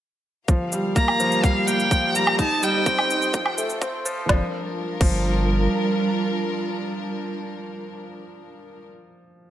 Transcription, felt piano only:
0.49 F3
0.72 G3
0.96 A#3
1.20 F3
1.44 G3
1.68 A#3
1.91 F3
2.15 G3
2.39 D#4
2.62 G3
2.86 C4
3.10 D#4
3.34 F3
3.58 A3
3.82 C4
4.05 F3
4.29 F3
5.01 F3

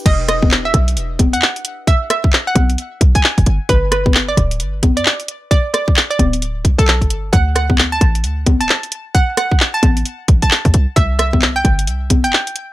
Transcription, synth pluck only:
0.06 D#5
0.28 D#5
0.65 E5
1.33 F#5
1.88 E5
2.11 E5
2.47 F#5
3.15 G#5
3.69 B4
3.92 B4
4.28 D5
4.97 D5
5.51 D5
5.74 D5
6.10 D5
6.79 A4
7.33 F#5
7.55 F#5
7.92 A5
8.61 A5
9.15 F#5
9.37 F#5
9.74 A5
10.42 A5
10.96 E5
11.19 E5
11.56 G5
12.24 G5

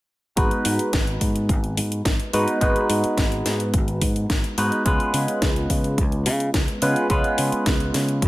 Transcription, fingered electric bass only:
0.37 G#1
0.66 G#2
0.93 G#1
1.21 G#2
1.49 G#1
1.78 G#2
2.05 G#1
2.34 G#2
2.61 G#1
2.90 G#2
3.04 muted fingered electric bass stroke
3.18 G#1
3.46 G#2
3.74 G#1
4.02 G#2
4.30 G#1
4.58 G#2
4.86 C#2
5.14 C#3
5.42 C#2
5.70 C#3
5.98 C#2
6.26 C#3
6.54 C#2
6.82 C#3
7.10 C#2
7.38 C#3
7.52 muted fingered electric bass stroke
7.66 C#2
7.94 C#3
8.22 C#2

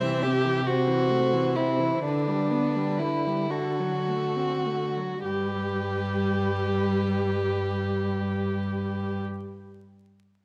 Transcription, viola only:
0.03 E3
0.24 C3
0.45 E3
0.66 C3
0.87 E3
1.11 A3
1.33 E3
1.56 C3
1.80 E3
2.04 D3
2.27 G3
2.51 B3
2.76 G3
3.00 D3
3.27 G3
3.51 D3
3.80 F#3
4.08 A3
4.36 C4
4.66 A3
4.97 F#3
5.23 G3

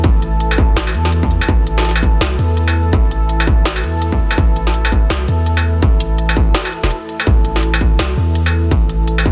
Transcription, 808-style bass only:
0.04 A1
0.76 A1
0.94 E2
1.48 A1
2.21 C2
2.39 E2
2.93 A1
3.83 E2
4.38 A1
5.10 C2
5.28 E2
5.83 A1
6.83 E1
7.27 A1
7.99 C2
8.17 E2
8.71 A1

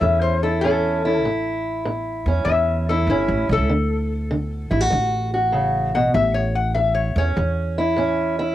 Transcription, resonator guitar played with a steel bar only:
0.00 E5
0.21 C5
0.43 A4
0.61 A4
2.45 E5
2.89 A4
3.10 E4
3.52 A4
5.95 F#5
6.14 E5
6.34 C#5
6.55 F#5
6.74 E5
6.95 C#5
7.18 C#5

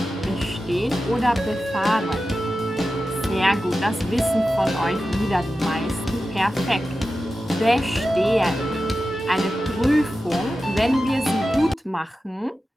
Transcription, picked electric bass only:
Already playing: G1
0.23 A1
0.41 A1
0.71 C2
1.18 D2
2.30 A1
2.58 A1
2.76 C2
3.24 D#2
3.52 A1
3.70 G1
4.00 A1
4.18 A1
4.46 C2
4.94 D2
5.12 C2
5.59 D2
5.90 A1
6.07 A1
6.35 A1
6.54 C2
7.01 D#2
7.30 A1
7.47 G1
7.78 A1
7.95 A1
8.24 C2
8.70 D2
9.84 A1
10.12 A1
10.29 C2
10.77 D#2
11.06 A1
11.23 G1
11.54 A1

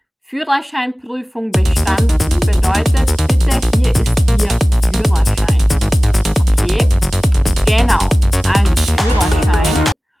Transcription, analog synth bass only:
1.65 D#2
1.76 D#2
1.87 D#2
2.09 D#2
2.20 D#2
2.31 D#2
2.53 D#1
2.64 D#2
2.75 D#2
2.97 D#2
3.07 D#2
3.19 D#2
3.40 A#1
3.51 A#1
3.62 A#1
3.84 A#1
3.95 A#1
4.06 A#1
4.28 A#2
4.39 A#1
4.50 A#1
4.72 A#1
4.83 A#1
4.93 A#1
5.15 G#1
5.26 G#1
5.37 G#1
5.59 G#1
5.70 G#1
5.81 G#1
6.03 G#2
6.14 G#1
6.25 G#1
6.47 G#1
6.58 G#1
6.69 G#1
6.91 F#1
7.02 F#1
7.12 F#1
7.34 F#1
7.45 F#1
7.56 F#1
7.78 F#1
7.89 F#1
8.00 F#1
8.22 F#1
8.33 F#2
8.44 F#1
8.66 D#2
8.77 D#2
8.88 D#2
9.10 D#2
9.21 D#2
9.32 D#2
9.54 D#1
9.64 D#2
9.75 D#2

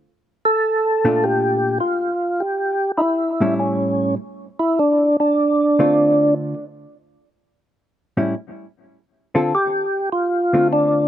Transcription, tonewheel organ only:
0.45 A4
1.24 G4
1.80 F4
2.40 G4
2.98 D#4 E4
3.60 C#4
4.59 E4
4.79 D4
5.20 D4
9.55 G4
10.12 F4
10.73 D4

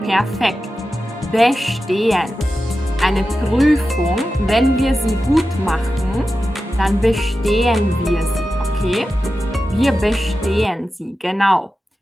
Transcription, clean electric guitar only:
3.02 G#4
3.60 A#4
3.90 C5
4.49 F5
7.18 A#4
7.48 C5
8.07 D#5
8.37 D#5
9.55 C#5
9.84 A#4

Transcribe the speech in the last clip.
Perfekt. Bestehen. Eine Prüfung, wenn wir sie gut machen, dann bestehen wir sie, okay? Wir bestehen sie, genau.